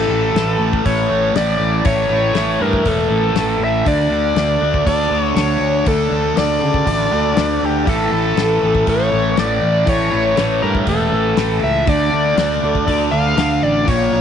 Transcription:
Already playing: distorted electric guitar A2 E3, tanpura A2 E3 A3, analog synth lead A4
0.08 fingered electric bass A1, distorted electric guitar E3 A3
0.35 fingered electric bass A1, distorted electric guitar A2 E3 A3, snare, open hi-hat
0.59 fingered electric bass A1, distorted electric guitar E3 A3
0.73 kick
0.85 fingered electric bass A1, distorted electric guitar A2 E3 A3, analog synth lead C#5, kick, open hi-hat
1.09 fingered electric bass A1, distorted electric guitar E3 A3
1.35 fingered electric bass A1, distorted electric guitar A2 E3 A3, analog synth lead D5, snare, open hi-hat
1.60 fingered electric bass A1
1.85 fingered electric bass A1, distorted electric guitar A2 E3 A3, analog synth lead C#5, kick, open hi-hat
2.10 fingered electric bass A1, distorted electric guitar E3 A3
2.34 fingered electric bass A1, distorted electric guitar A2 E3 A3, snare, open hi-hat
2.60 fingered electric bass G2, distorted electric guitar E3 A3, analog synth lead A#4
2.73 kick
2.84 fingered electric bass E1, distorted electric guitar A2 E3 A3, analog synth lead A4, kick, open hi-hat
3.08 fingered electric bass A1, distorted electric guitar E3 A3
3.34 fingered electric bass A1, distorted electric guitar A2 E3, snare, open hi-hat
3.38 distorted electric guitar A3
3.60 fingered electric bass A1, analog synth lead E5
3.85 fingered electric bass D2, distorted electric guitar D3 A3 D4, analog synth lead D5, kick, open hi-hat
4.10 fingered electric bass D2, distorted electric guitar A3 D4
4.36 fingered electric bass D2, distorted electric guitar D3 A3 D4, snare, open hi-hat
4.61 fingered electric bass D2, distorted electric guitar A3 D4
4.74 kick
4.85 fingered electric bass D2, distorted electric guitar D3 A3 D4, analog synth lead D5, kick, open hi-hat
5.10 fingered electric bass D2, distorted electric guitar A3 D4
5.21 analog synth lead C#5
5.35 fingered electric bass D2, distorted electric guitar D3 A3 D4, analog synth lead C#5, snare, open hi-hat
5.60 fingered electric bass D2
5.85 fingered electric bass D2, distorted electric guitar D3 A3 D4, analog synth lead A4, kick, open hi-hat
6.10 fingered electric bass D2, distorted electric guitar A3 D4
6.36 fingered electric bass D2, distorted electric guitar D3 A3 D4, analog synth lead D5, snare, open hi-hat
6.61 fingered electric bass C#3, distorted electric guitar A3 D4
6.74 kick
6.86 fingered electric bass A1, distorted electric guitar D3 A3 D4, kick, open hi-hat
7.12 fingered electric bass D2, distorted electric guitar A3 D4
7.36 fingered electric bass D2, distorted electric guitar D3 A3 D4, snare, open hi-hat
7.63 fingered electric bass D2, analog synth lead G4
7.86 fingered electric bass A1, distorted electric guitar A2 E3 A3, analog synth lead A4, kick, open hi-hat
8.11 fingered electric bass A1, distorted electric guitar E3 A3
8.35 fingered electric bass A1, distorted electric guitar A2 E3 A3, snare, open hi-hat
8.62 fingered electric bass A1, distorted electric guitar E3 A3
8.75 kick
8.86 fingered electric bass A1, distorted electric guitar A2 E3 A3, analog synth lead C#5, kick, open hi-hat
9.11 fingered electric bass A1, distorted electric guitar E3 A3
9.37 fingered electric bass A1, distorted electric guitar A2 E3 A3, analog synth lead D5, snare, open hi-hat
9.63 fingered electric bass A1
9.86 fingered electric bass A1, distorted electric guitar A2 E3 A3, analog synth lead C#5, kick, open hi-hat
10.12 fingered electric bass A1, distorted electric guitar E3 A3
10.37 fingered electric bass A1, distorted electric guitar A2 E3 A3, snare, open hi-hat
10.62 fingered electric bass G2, distorted electric guitar E3 A3, analog synth lead A#4
10.75 kick
10.86 fingered electric bass E1, distorted electric guitar A2 E3 A3, analog synth lead A4, kick, open hi-hat
11.12 fingered electric bass A1, distorted electric guitar E3 A3
11.36 fingered electric bass A1, distorted electric guitar A2 E3 A3, snare, open hi-hat
11.63 fingered electric bass C#2, analog synth lead E5
11.86 fingered electric bass D2, distorted electric guitar D3 A3 D4, analog synth lead D5, kick, open hi-hat
12.10 fingered electric bass D2, distorted electric guitar A3 D4
12.37 fingered electric bass D2, distorted electric guitar D3 A3 D4, snare, open hi-hat
12.62 fingered electric bass D2, distorted electric guitar A3 D4
12.75 kick
12.86 fingered electric bass D2, distorted electric guitar D3 A3 D4, analog synth lead D5, kick, open hi-hat
13.11 fingered electric bass D2, distorted electric guitar A3 D4, analog synth lead F5
13.35 fingered electric bass D2, distorted electric guitar D3 A3 D4, snare, open hi-hat
13.62 fingered electric bass A1, analog synth lead D5
13.86 fingered electric bass A#1, distorted electric guitar A#2 F3 A#3, analog synth lead C#5, kick, open hi-hat
14.13 fingered electric bass A#1, distorted electric guitar F3 A#3

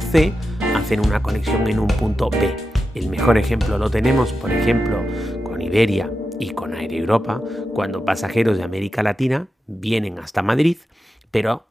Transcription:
Already playing: fingered electric bass A#1
0.00 tonewheel organ A#2 F3, closed hi-hat
0.17 fingered electric bass A#1, kick, cross-stick, closed hi-hat
0.42 tonewheel organ A#2 F3, closed hi-hat
0.60 clean electric guitar A3 D4 F4, tonewheel organ A3 A#3 D4, tine electric piano C4 D4 F4 A4, open hi-hat
0.87 tonewheel organ A#2 F3, tine electric piano F4 A4
1.04 fingered electric bass C2, kick, closed hi-hat
1.29 tonewheel organ C3 G3, cross-stick
1.46 clean electric guitar A#3 D#4 G4, tonewheel organ A#3 C4 D#4, tine electric piano D4 D#4 G4 A#4, closed hi-hat
1.71 fingered electric bass A#1, tonewheel organ C3 G3, closed hi-hat
1.89 fingered electric bass C2, kick, cross-stick, closed hi-hat
2.16 tonewheel organ C3 G3
2.32 clean electric guitar A#3 D#4 G4, tonewheel organ A#3 C4 D#4, tine electric piano D4 D#4 G4 A#4, closed hi-hat
2.57 muted clean electric guitar stroke, closed hi-hat
2.75 kick, closed hi-hat
3.01 fingered electric bass D2, tonewheel organ C3 G3, closed hi-hat
3.17 fingered electric bass C2, clean electric guitar A#3 D#4 G4, tonewheel organ A#3 C4 D#4, tine electric piano D4 D#4 G4 A#4, closed hi-hat
3.44 tonewheel organ C3 G3, closed hi-hat
3.61 fingered electric bass C2, kick, cross-stick, closed hi-hat
3.86 tonewheel organ C3 G3, closed hi-hat
4.03 clean electric guitar A#3 D#4 G4, tonewheel organ A#3 C4 D#4, tine electric piano D4 D#4 G4 A#4, open hi-hat
4.29 tonewheel organ C3 G3
4.45 fingered electric bass A#1, clean electric guitar A3 D4, tonewheel organ A3 A#3 D4, tine electric piano C4 D4 F4 A4
4.50 clean electric guitar F4

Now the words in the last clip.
C hacen una conexión en un punto B. El mejor ejemplo lo tenemos, por ejemplo, con Iberia y con Air Europa, cuando pasajeros de América Latina vienen hasta Madrid, pero